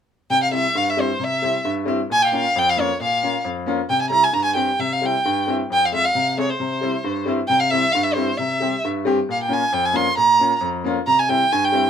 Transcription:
0.30 0.64 C3 medium
0.30 0.41 G5 medium
0.43 0.53 F5 medium
0.51 0.63 G3 soft
0.51 0.64 C4 soft
0.51 0.64 E4 medium
0.51 0.79 E5 medium
0.75 1.09 G2 medium
0.75 0.91 F5 medium
0.89 1.02 E5 medium
0.97 1.09 G3 medium
0.97 1.09 C4 medium
0.97 1.10 E4 medium
0.97 1.26 C5 medium
1.20 1.53 C3 medium
1.24 1.67 E5 medium
1.42 1.54 G3 soft
1.42 1.54 C4 medium
1.42 1.55 E4 medium
1.65 1.98 G2 medium
1.85 1.98 G3 medium
1.85 1.98 C4 medium
1.85 1.99 E4 medium
2.10 2.44 A#2 medium
2.10 2.24 G#5 loud
2.22 2.30 F5 medium
2.22 2.26 G5 medium
2.28 2.44 A#3 medium
2.28 2.33 G5 medium
2.32 2.44 C#4 soft
2.32 2.44 F4 medium
2.32 2.60 F5 medium
2.56 2.89 F2 medium
2.56 2.71 G5 medium
2.69 2.82 F5 medium
2.77 2.89 A#3 medium
2.77 2.89 C#4 medium
2.77 2.89 F4 medium
2.77 3.02 C#5 medium
3.00 3.34 A#2 medium
3.00 3.43 F5 medium
3.23 3.34 A#3 medium
3.23 3.34 C#4 medium
3.23 3.35 F4 medium
3.45 3.78 F2 medium
3.66 3.78 A#3 medium
3.66 3.79 C#4 medium
3.66 3.79 F4 medium
3.89 4.23 C3 medium
3.89 4.00 G5 medium
4.01 4.10 G#5 medium
4.10 4.22 G3 medium
4.10 4.23 C4 soft
4.10 4.23 E4 medium
4.10 4.25 A#5 medium
4.24 4.35 G#5 medium
4.33 4.67 G2 medium
4.33 4.44 A#5 medium
4.44 4.55 G#5 medium
4.55 4.67 G3 medium
4.55 4.68 C4 medium
4.55 4.68 G4 medium
4.55 4.81 G5 medium
4.79 5.13 C3 medium
4.79 4.94 E5 medium
4.93 5.07 F5 medium
5.01 5.13 G3 medium
5.01 5.14 C4 soft
5.01 5.14 E4 medium
5.06 5.49 G5 medium
5.25 5.58 G2 medium
5.47 5.58 G3 medium
5.47 5.59 C4 medium
5.47 5.59 E4 medium
5.70 6.03 F2 soft
5.70 5.87 G5 medium
5.85 5.94 F5 medium
5.92 6.03 G#3 medium
5.92 6.04 C4 soft
5.92 6.04 F4 medium
5.92 6.06 E5 medium
6.05 6.38 F5 medium
6.15 6.48 C3 medium
6.37 6.48 G#3 medium
6.37 6.49 C4 medium
6.37 6.49 G#4 medium
6.37 6.51 C#5 medium
6.50 7.27 C5 medium
6.60 6.93 C3 medium
6.81 6.93 G3 medium
6.81 6.93 C4 medium
6.81 6.94 E4 medium
7.04 7.37 G2 medium
7.25 7.37 G3 medium
7.25 7.38 C4 medium
7.25 7.38 E4 medium
7.48 7.83 C3 medium
7.48 7.61 G5 medium
7.60 7.72 F5 medium
7.70 7.83 G3 medium
7.70 7.83 C4 medium
7.70 7.84 E4 medium
7.70 7.94 E5 loud
7.92 8.27 G2 medium
7.92 8.05 F5 medium
8.03 8.15 E5 medium
8.13 8.27 G3 medium
8.13 8.28 C4 medium
8.13 8.39 C5 medium
8.18 8.28 E4 medium
8.37 8.72 C3 soft
8.37 8.83 E5 medium
8.60 8.72 G3 medium
8.60 8.72 C4 medium
8.60 8.73 G4 medium
8.84 9.17 G2 medium
9.05 9.17 G3 medium
9.05 9.17 C4 medium
9.05 9.17 G4 medium
9.29 9.62 A#2 medium
9.29 9.40 F5 medium
9.43 9.54 G5 medium
9.48 9.61 A#3 medium
9.48 9.61 C#4 medium
9.48 9.62 F4 medium
9.53 9.75 G#5 medium
9.73 10.06 F2 medium
9.73 9.87 G5 medium
9.85 9.97 G#5 medium
9.93 10.06 A#3 medium
9.93 10.06 C#4 medium
9.93 10.06 F4 medium
9.93 10.17 C6 medium
10.17 10.51 A#2 medium
10.17 10.60 A#5 medium
10.39 10.51 A#3 medium
10.39 10.51 C#4 medium
10.39 10.52 F4 medium
10.61 10.95 F2 medium
10.84 10.96 A#3 medium
10.84 10.96 C#4 medium
10.84 10.97 F4 medium
11.07 11.41 C3 medium
11.07 11.21 A#5 medium
11.19 11.30 G#5 medium
11.29 11.41 G3 soft
11.29 11.41 C4 medium
11.29 11.41 E4 medium
11.29 11.54 G5 medium
11.52 11.86 G2 medium
11.52 11.66 G#5 medium
11.64 11.86 G5 medium
11.72 11.85 G3 medium
11.72 11.85 C4 medium
11.72 11.85 E4 medium

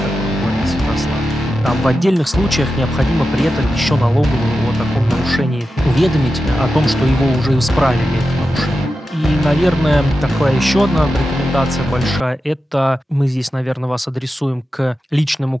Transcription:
0.00 0.40 G1 medium
0.00 0.42 G2 medium
0.00 0.43 D3 loud
0.00 0.43 G3 loud
0.00 0.76 D4 medium
0.00 0.76 E5 medium
0.00 0.76 A5 medium
0.43 0.60 D1 medium
0.43 0.61 D2 medium
0.43 0.61 A2 medium
0.43 mid tom medium
0.62 0.78 F1 loud
0.62 0.79 F2 medium
0.62 0.79 C3 loud
0.62 floor tom medium
0.79 1.44 D1 loud
0.79 1.47 D2 medium
0.79 1.47 A2 medium
0.79 1.47 D3 loud
0.79 kick loud
0.79 ride medium
1.30 ride medium
1.48 1.65 D1 medium
1.48 1.65 D2 medium
1.48 1.66 A2 medium
1.65 1.90 F1 medium
1.65 1.89 F2 medium
1.65 1.90 C3 loud
1.65 snare loud
1.65 ride medium
2.16 ride medium
2.34 2.98 D#1 medium
2.34 3.01 D#2 medium
2.34 3.01 A#2 medium
2.34 3.01 D#3 medium
2.34 kick loud
2.51 ride medium
3.01 3.59 D1 medium
3.01 3.61 D2 loud
3.01 3.61 A2 medium
3.01 3.62 D3 loud
3.01 kick loud
3.01 ride medium
3.38 snare loud
3.38 ride medium
3.62 3.87 D#1 medium
3.62 3.86 D#2 medium
3.62 3.87 A#2 loud
3.62 kick loud
3.88 4.22 D1 medium
3.88 4.17 D2 medium
3.88 4.17 A2 medium
3.88 ride medium
4.23 4.89 D1 medium
4.23 4.90 D2 medium
4.23 4.91 A2 medium
4.23 4.91 D3 medium
4.23 kick loud
4.23 ride medium
4.75 ride medium
4.92 5.10 D1 medium
4.92 5.09 D2 medium
4.92 5.10 A2 medium
5.10 5.34 F1 medium
5.10 5.34 F2 medium
5.10 5.34 C3 loud
5.10 snare loud
5.10 ride loud
5.61 ride medium
5.77 6.43 D#1 medium
5.77 6.45 D#2 medium
5.77 6.45 A#2 medium
5.77 6.45 D#3 loud
5.77 kick loud
5.97 ride medium
6.46 7.05 D1 medium
6.46 7.06 D2 medium
6.46 7.07 A2 loud
6.46 7.07 D3 loud
6.46 kick loud
6.46 ride medium
6.84 snare loud
6.84 ride medium
7.09 7.32 D#1 medium
7.09 7.32 D#2 medium
7.09 7.32 A#2 loud
7.09 kick loud
7.33 7.68 D1 medium
7.33 7.62 D2 medium
7.33 7.62 A2 medium
7.33 ride medium
7.68 8.34 F1 loud
7.68 8.36 F2 medium
7.68 8.37 C3 loud
7.68 8.37 F3 loud
7.68 12.20 F4 medium
7.68 12.20 C5 medium
7.68 12.20 G5 medium
7.68 kick loud
7.68 ride medium
8.20 ride medium
8.38 8.55 F1 medium
8.38 8.55 F2 medium
8.38 8.55 C3 medium
8.38 snare soft
8.55 8.80 G1 loud
8.55 8.79 G2 medium
8.55 8.79 D3 loud
8.55 snare loud
8.55 ride medium
9.07 ride medium
9.24 9.89 F1 medium
9.24 9.91 F2 medium
9.24 9.91 C3 medium
9.24 9.92 F3 loud
9.24 kick loud
9.24 snare soft
9.43 ride medium
9.92 10.10 F1 medium
9.92 10.09 F2 medium
9.92 10.10 C3 loud
9.92 kick loud
9.92 ride medium
10.10 10.28 G1 loud
10.10 10.28 G2 medium
10.10 10.28 D3 loud
10.10 kick loud
10.28 10.53 A1 medium
10.28 10.52 A2 medium
10.28 10.52 E3 loud
10.28 snare loud
10.28 ride medium
10.53 10.95 C2 medium
10.53 10.96 C3 medium
10.53 10.96 G3 medium
10.53 10.96 C4 medium
10.80 ride medium
10.96 11.15 F1 medium
10.96 11.14 F2 loud
10.96 11.14 C3 loud
10.96 kick loud
11.15 11.80 F1 medium
11.15 11.83 F2 medium
11.15 11.83 C3 medium
11.15 11.83 F3 loud
11.15 kick loud
11.15 ride loud
11.66 ride medium
11.84 12.01 F1 medium
11.84 12.01 F2 medium
11.84 12.02 C3 medium
11.84 snare soft
12.01 12.20 G1 medium
12.01 12.20 G2 medium
12.01 12.20 D3 medium
12.01 snare loud
12.01 ride loud

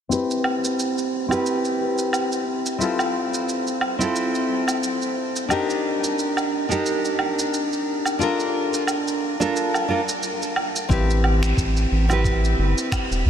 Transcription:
0.09 1.26 C4 medium
0.09 1.26 E4 medium
0.09 1.27 G4 medium
0.09 1.28 B4 medium
0.09 shaker soft
0.31 shaker soft
0.44 low woodblock medium
0.64 shaker medium
0.79 shaker soft
0.98 shaker soft
1.28 2.44 C4 medium
1.28 2.45 E4 medium
1.28 2.45 G4 medium
1.28 low woodblock medium
1.28 shaker medium
1.33 2.46 B4 loud
1.46 shaker soft
1.65 shaker soft
1.98 shaker medium
2.13 low woodblock medium
2.13 shaker soft
2.32 shaker soft
2.66 shaker medium
2.78 3.95 C4 medium
2.78 3.96 E4 medium
2.78 3.96 F4 medium
2.78 shaker soft
2.82 3.97 A4 medium
2.99 low woodblock medium
2.99 shaker soft
3.34 shaker medium
3.49 shaker soft
3.67 shaker soft
3.81 low woodblock medium
3.99 5.46 C4 medium
3.99 5.47 E4 medium
3.99 5.47 F4 medium
3.99 shaker medium
4.03 5.48 A4 loud
4.16 shaker medium
4.35 shaker soft
4.68 low woodblock medium
4.68 shaker medium
4.83 shaker soft
5.02 shaker soft
5.36 shaker medium
5.48 6.65 D4 medium
5.48 6.66 D#4 medium
5.48 6.66 G4 medium
5.48 low woodblock medium
5.48 shaker medium
5.52 6.67 A#4 medium
5.70 shaker soft
6.04 shaker medium
6.19 shaker soft
6.37 low woodblock medium
6.37 shaker soft
6.69 8.16 D4 medium
6.69 8.16 D#4 medium
6.69 8.17 G4 medium
6.69 8.18 A#4 loud
6.69 shaker medium
6.86 shaker medium
7.05 shaker soft
7.19 low woodblock medium
7.39 shaker medium
7.54 shaker medium
7.73 shaker soft
8.05 low woodblock medium
8.05 shaker medium
8.19 9.35 D4 medium
8.19 9.36 F4 medium
8.19 9.36 A4 medium
8.19 shaker medium
8.23 9.37 A#4 medium
8.40 shaker soft
8.74 shaker medium
8.87 low woodblock medium
8.87 shaker medium
9.08 shaker soft
9.40 9.86 D4 medium
9.40 9.86 F4 medium
9.40 9.87 A4 medium
9.40 9.87 A#4 loud
9.40 shaker medium
9.56 shaker medium
9.74 low woodblock medium
9.74 shaker soft
9.88 10.00 D4 medium
9.88 10.00 F4 medium
9.88 10.01 A4 medium
9.88 10.01 A#4 medium
10.09 shaker medium
10.23 shaker medium
10.42 shaker soft
10.56 low woodblock medium
10.76 shaker medium
10.89 11.53 A1 loud
10.89 12.05 C4 medium
10.89 12.06 E4 medium
10.89 12.06 G4 medium
10.89 kick loud
10.89 shaker soft
10.93 12.07 B4 medium
11.10 shaker soft
11.24 low woodblock medium
11.43 finger snap medium
11.43 shaker medium
11.57 11.86 A1 medium
11.57 kick loud
11.57 shaker medium
11.77 shaker soft
11.92 12.55 A1 medium
12.09 13.24 C4 medium
12.09 13.24 E4 medium
12.09 13.25 G4 medium
12.09 13.26 B4 loud
12.09 low woodblock medium
12.09 shaker medium
12.24 kick loud
12.24 shaker medium
12.44 shaker soft
12.58 12.74 G1 loud
12.78 shaker medium
12.92 finger snap medium
12.92 kick loud
12.92 low woodblock medium
12.92 shaker medium
13.11 13.23 E1 medium
13.11 shaker soft
13.25 13.29 D2 loud

